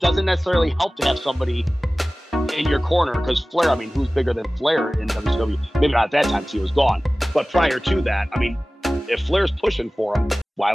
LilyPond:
<<
  \new Staff \with { instrumentName = "Synth stab" } { \time 4/4 \key ees \minor \tempo 4 = 92 <bes ees' ges'>16 r8 <bes ees' ges'>16 r8 <bes ees' ges'>16 r4. r16 <bes ees' ges'>16 r16 | <bes ees' ges'>16 r8 <bes ees' ges'>16 r8 <bes ees' ges'>16 r4. <bes ees' ges'>16 r8 | <aes des' f'>16 r8 <aes des' f'>16 r8 <aes des' f'>16 r4. r16 <aes des' f'>16 r16 | <aes des' f'>16 r8 <aes des' f'>16 r8 <aes des' f'>16 r4. r16 <aes des' f'>16 r16 | }
  \new Staff \with { instrumentName = "Sub bass" } { \clef bass \time 4/4 \key ees \minor ees,8. ees,8 r16 des,16 r16 ees,8. ees,8 r16 des,16 r16 | ees,8. bes,,8 r16 ees,16 r16 ees,8. bes,,16 r8 ces,8 | des,8. des,8 r16 ces,16 r16 des,8. des,8 r16 ces,16 r16 | des,8. aes,,8 r16 des,16 r16 des,8. aes,,16 r8 des,8 | }
  \new DrumStaff \with { instrumentName = "Drums" } \drummode { \time 4/4 bd8. bd16 r8 <hc sn>8 r8 bd16 <bd ss>16 <hc sn>8. sn16 | bd8. bd16 r8 <hc sn>8 bd8. ss16 r8 bd16 <hc sn>16 | bd8. bd16 r8 <hc sn>8 r8 bd16 <bd ss>16 <hc sn>8. sn16 | bd8. bd16 r8 <hc sn>8 r8. ss16 r8 bd16 <hc sn>16 | }
>>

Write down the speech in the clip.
doesn't necessarily help to have somebody in your corner because Flair. I mean, who's bigger than Flair in WCW? Maybe not at that time because he was gone. But prior to that, I mean, if Flair's pushing for him, why